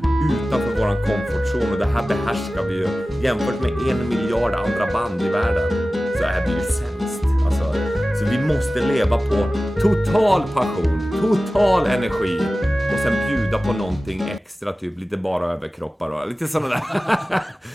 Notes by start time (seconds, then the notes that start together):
0.03 C#2 E4, kick
0.29 G#3 C#4 E4 G#4, snare
0.42 snare
0.52 G#3 C#4 E4 G#4 A#4, snare
0.65 snare
0.75 G#1 B4, snare
1.05 G#3 C#4 E4 G#4 C#5, snare
1.28 C#2 B4, snare
1.45 snare
1.59 G#3 C#4 E4 G#4 A#4, snare
1.83 C#2 G#4, kick
1.98 snare
2.08 G#3 C#4 E4 G4 G#4, snare
2.22 snare
2.31 G#3 C#4 E4 G#4, snare
2.45 snare
2.54 G#1 A#4, snare
2.84 G#3 C#4 E4 G#4 A#4, snare
3.06 C#2 G#4, snare
3.24 snare
3.39 G#3 C#4 E4 G#4, snare
3.52 snare
3.60 D#2 G4, kick
3.67 G#4
3.76 G4, snare
3.88 G3 A#3 D#4 G4 G#4, snare
4.01 snare
4.11 G3 A#3 D#4 G4 A#4, snare
4.25 snare
4.34 A#1 B4, snare
4.64 G3 A#3 D#4 G4 C#5, snare
4.88 D#2 B4, snare
5.05 snare
5.10 B4
5.18 G3 A#3 D#4 G4 A#4, snare
5.31 snare
5.42 E2 B4, kick
5.56 snare
5.70 G#3 B3 E4 G#4 A#4, snare
5.92 G#3 B3 E4 G#4 B4, snare
6.05 snare
6.15 B1 C#5, snare
6.23 D#5
6.30 C#5, snare
6.45 G#3 B3 E4 G#4 B4, snare
6.58 snare
6.69 E2 G#4, kick, snare
6.84 snare
6.99 G#3 B3 E4 G#4, snare
7.11 snare
7.22 C#2 E4, kick
7.37 snare
7.50 G#3 C#4 E4 G#4, snare
7.62 snare
7.72 G#3 C#4 E4 G#4 A#4, snare
7.78 B4
7.84 A#4, snare
7.95 G#1 B4, snare
8.04 C#5
8.12 B4
8.25 G#3 C#4 E4 G#4 C#5, snare
8.49 C#2 B4, snare
8.65 snare
8.79 G#3 C#4 E4 G#4 A#4, snare
8.92 snare
9.04 C#2 G#4, kick
9.18 snare
9.30 G#3 C#4 E4 G4 G#4, snare
9.52 G#3 C#4 E4 G#4, snare
9.66 snare
9.76 G#1 A#4, snare
10.06 G#3 C#4 E4 G#4 A#4, snare
10.29 C#2 G#4, snare
10.45 snare
10.60 G#3 C#4 E4 G#4, snare
10.73 snare
10.83 D#2 D#4, kick
10.99 snare
11.11 G3 A#3 D#4 G4, snare
11.24 snare
11.34 G3 A#3 D#4 G4 G#4, snare
11.47 snare
11.55 A#1 A#4, snare
11.85 G3 A#3 D#4 G4 B4, snare
12.08 G#2 A#4, snare
12.26 snare
12.39 G3 A#3 D#4 G4, snare
12.47 B4
12.53 snare
12.62 C#2 C#5, kick
12.78 snare
12.89 G#3 C#4 E4 G#4, snare
13.03 snare
13.11 G#3 C#4 E4 G#4, snare
13.25 snare
13.35 G#1, snare
13.51 snare
13.64 G#3 C#4 E4 G#4
13.78 snare
13.89 C#2, kick, snare
14.06 snare
14.19 G#3 C#4 E4 G#4, snare
14.32 snare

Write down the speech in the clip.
utanför våran komfortzon och det här behärskar vi ju. Jämfört med en miljard andra band i världen så är vi ju sämst. Alltså, så vi måste leva på total passion, total energi och sen bjuda på någonting extra, typ lite bara överkroppar och lite sådana där.